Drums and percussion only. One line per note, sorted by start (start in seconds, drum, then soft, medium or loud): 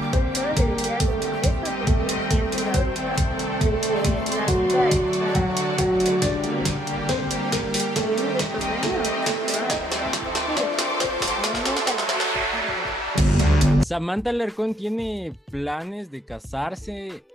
0.13 kick loud
0.13 closed hi-hat medium
0.35 closed hi-hat medium
0.57 kick medium
0.57 closed hi-hat medium
0.78 closed hi-hat medium
0.84 closed hi-hat medium
1.00 kick medium
1.00 closed hi-hat medium
1.22 closed hi-hat medium
1.44 kick medium
1.44 closed hi-hat medium
1.65 closed hi-hat medium
1.87 kick loud
1.87 closed hi-hat medium
2.09 closed hi-hat medium
2.31 kick medium
2.31 closed hi-hat medium
2.52 closed hi-hat medium
2.58 closed hi-hat medium
2.74 kick loud
2.74 closed hi-hat medium
2.96 closed hi-hat medium
3.18 kick medium
3.18 closed hi-hat medium
3.39 closed hi-hat soft
3.61 kick loud
3.61 closed hi-hat medium
3.83 closed hi-hat medium
4.05 kick loud
4.05 closed hi-hat medium
4.26 closed hi-hat medium
4.32 closed hi-hat medium
4.48 kick loud
4.48 closed hi-hat medium
4.70 closed hi-hat medium
4.91 kick loud
4.91 closed hi-hat medium
5.13 closed hi-hat soft
5.35 kick medium
5.35 closed hi-hat medium
5.57 closed hi-hat medium
5.78 kick loud
5.78 closed hi-hat medium
6.00 closed hi-hat soft
6.06 closed hi-hat medium
6.22 kick loud
6.22 snare soft
6.22 closed hi-hat medium
6.44 closed hi-hat soft
6.65 kick medium
6.65 snare soft
6.65 closed hi-hat medium
6.87 closed hi-hat soft
7.09 kick medium
7.09 snare medium
7.09 closed hi-hat medium
7.31 closed hi-hat medium
7.52 kick loud
7.52 snare medium
7.52 closed hi-hat medium
7.74 open hi-hat medium
7.80 closed hi-hat medium
7.96 kick loud
7.96 snare medium
7.96 closed hi-hat medium
8.18 closed hi-hat soft
8.39 kick loud
8.39 snare medium
8.39 closed hi-hat medium
8.61 closed hi-hat soft
8.83 kick loud
8.83 snare medium
8.83 closed hi-hat soft
9.05 closed hi-hat medium
9.26 kick loud
9.26 snare medium
9.26 closed hi-hat medium
9.48 open hi-hat medium
9.54 closed hi-hat medium
9.70 kick loud
9.70 snare medium
9.70 closed hi-hat medium
9.92 snare medium
9.92 closed hi-hat soft
10.13 kick loud
10.13 snare medium
10.13 closed hi-hat medium
10.35 snare medium
10.35 closed hi-hat soft
10.57 kick loud
10.57 snare medium
10.57 closed hi-hat medium
10.79 snare medium
10.79 closed hi-hat medium
11.00 kick medium
11.00 snare medium
11.00 closed hi-hat medium
11.22 snare medium
11.22 open hi-hat loud
11.28 closed hi-hat medium
11.44 kick loud
11.44 snare loud
11.44 closed hi-hat medium
11.55 snare medium
11.65 snare medium
11.65 closed hi-hat medium
11.77 snare medium
11.77 closed hi-hat soft
11.87 kick medium
11.87 snare medium
11.87 closed hi-hat medium
11.98 snare medium
12.09 snare loud
12.09 closed hi-hat medium
12.20 snare medium
13.18 kick loud
13.18 closed hi-hat medium
13.18 crash loud
13.39 closed hi-hat medium
13.61 closed hi-hat medium